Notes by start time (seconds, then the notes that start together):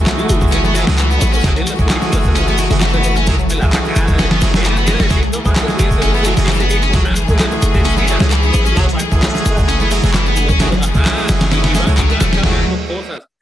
Already playing: E3 G#3 A3 E4 F#4 G#4
0.06 snare, clap, closed hi-hat, muted conga, shaker
0.19 shaker
0.29 F#1, closed hi-hat, shaker
0.41 kick, shaker
0.52 C#4, closed hi-hat, muted conga, shaker
0.64 B3, high conga, shaker
0.75 F#3 G#3 A3 E4 F#4 G#4, closed hi-hat, shaker
0.87 C#2 G#3 A3 E4 F#4 G#4, snare, muted conga, high conga, low conga, shaker
0.98 E3, clap, closed hi-hat, shaker
1.11 B3, shaker
1.21 A1, closed hi-hat, high conga, shaker
1.32 C#4, muted conga, shaker
1.43 F#1 F#3 G#3 A3 E4 F#4 G#4, kick, closed hi-hat, low conga, shaker
1.56 closed hi-hat, shaker
1.67 closed hi-hat, muted conga, shaker
1.79 G#3 A3 E4 F#4 G#4, kick, shaker
1.89 snare, clap, closed hi-hat, shaker
2.02 snare, shaker
2.12 F#1, closed hi-hat, muted conga, shaker
2.25 kick, shaker
2.35 C#4, closed hi-hat, shaker
2.47 B3, muted conga, shaker
2.58 F#3 G#3 A3 E4 F#4 G#4, closed hi-hat, shaker
2.70 F#1 G#3 A3 E4 F#4 G#4, closed hi-hat, low conga, shaker
2.81 E3, snare, clap, closed hi-hat, shaker
2.93 B3, muted conga, shaker
3.04 closed hi-hat, shaker
3.16 C#4, closed hi-hat, high conga, shaker
3.27 F#3 G#3 A3 E4 F#4 G#4, kick, closed hi-hat, muted conga, low conga, shaker
3.39 shaker
3.50 closed hi-hat, shaker
3.62 G#3 A3 E4 F#4 G#4, kick, shaker
3.73 snare, clap, closed hi-hat, muted conga, shaker
3.85 shaker
3.96 F#1, closed hi-hat, shaker
4.08 kick, muted conga, shaker
4.19 C#4, snare, closed hi-hat, shaker
4.31 B3, snare, closed hi-hat, high conga, shaker
4.41 F#1 F#3 G#3 A3 E4 F#4 G#4, snare, closed hi-hat, shaker
4.53 G#3 A3 E4 F#4 G#4, snare, muted conga, high conga, low conga, shaker
4.64 E3, clap, closed hi-hat, shaker
4.76 B3, shaker
4.87 snare, closed hi-hat, muted conga, high conga, shaker
4.99 F#1 C#4, snare, closed hi-hat, shaker
5.10 F#1 F#3 G#3 A3 E4 F#4 G#4, kick, closed hi-hat, low conga, shaker
5.22 closed hi-hat, shaker
5.33 closed hi-hat, shaker
5.45 G#3 A3 E4 F#4 G#4, kick, muted conga, shaker
5.56 snare, clap, closed hi-hat, shaker
5.68 snare, shaker
5.79 F#1, closed hi-hat, muted conga, shaker
5.91 kick, shaker
6.02 C#4, closed hi-hat, shaker
6.14 B3, shaker
6.24 F#3 G#3 A3 E4 F#4 G#4, closed hi-hat, muted conga, shaker
6.37 F#1 G#3 A3 E4 F#4 G#4, closed hi-hat, low conga, shaker
6.47 E3, snare, clap, closed hi-hat, shaker
6.59 B3, muted conga, shaker
6.70 closed hi-hat, shaker
6.82 C#4, closed hi-hat, high conga, shaker
6.93 F#3 G#3 A3 E4 F#4 G#4, kick, closed hi-hat, low conga, shaker
7.05 muted conga, shaker
7.16 closed hi-hat, shaker
7.28 G#3 A3 E4 F#4 G#4, kick, shaker
7.39 snare, clap, closed hi-hat, muted conga, shaker
7.51 shaker
7.62 F#1, closed hi-hat, shaker
7.74 kick, shaker
7.84 C#4, closed hi-hat, muted conga, shaker
7.97 B3, high conga, shaker
8.08 F#3 G#3 A3 E4 F#4 G#4, closed hi-hat, shaker
8.19 C#2 G#3 A3 E4 F#4 G#4, snare, muted conga, high conga, low conga, shaker
8.31 E3, clap, closed hi-hat, shaker
8.43 B3, shaker
8.54 A1, closed hi-hat, high conga, shaker
8.66 C#4, muted conga, shaker
8.76 F#1 F#3 G#3 A3 E4 F#4 G#4, kick, closed hi-hat, low conga, shaker
8.89 closed hi-hat, shaker
8.99 closed hi-hat, muted conga, shaker
9.12 G#3 A3 E4 F#4 G#4, kick, shaker
9.23 snare, clap, closed hi-hat, shaker
9.35 snare, shaker
9.45 F#1, closed hi-hat, muted conga, shaker
9.58 kick, shaker
9.68 C#4, closed hi-hat, shaker
9.80 B3, muted conga, shaker
9.91 F#3 G#3 A3 E4 F#4 G#4, closed hi-hat, shaker
10.03 F#1 G#3 A3 E4 F#4 G#4, closed hi-hat, low conga, shaker
10.14 E3, snare, clap, closed hi-hat, shaker
10.26 B3, muted conga, shaker
10.36 closed hi-hat, shaker
10.49 C#4, kick, high conga, shaker
10.59 F#3 G#3 A3 E4 F#4 G#4, snare, closed hi-hat, muted conga, low conga, shaker
10.72 snare, shaker
10.83 closed hi-hat, shaker
10.94 G#3 A3 E4 F#4 G#4, kick, low conga, shaker
11.05 snare, clap, closed hi-hat, muted conga, shaker
11.18 high conga, shaker
11.28 F#1, snare, closed hi-hat, shaker
11.41 snare, closed hi-hat, muted conga, shaker
11.52 C#4, snare, closed hi-hat, shaker
11.64 B3, snare, closed hi-hat, high conga, shaker
11.74 G#3 A3 C#4 E4 F#4 G#4, snare, closed hi-hat, shaker
11.87 C#2 G#3 A3 E4 F#4 G#4, muted conga, high conga, low conga, shaker
11.98 F#3, kick, clap, closed hi-hat, shaker
12.09 A3, closed hi-hat, shaker
12.20 E1 A3, snare, closed hi-hat, muted conga, high conga, shaker
12.32 C#4, snare, closed hi-hat, shaker
12.43 F#1 E3 F#3 G#3 A3 E4 F#4 G#4, snare, floor tom, crash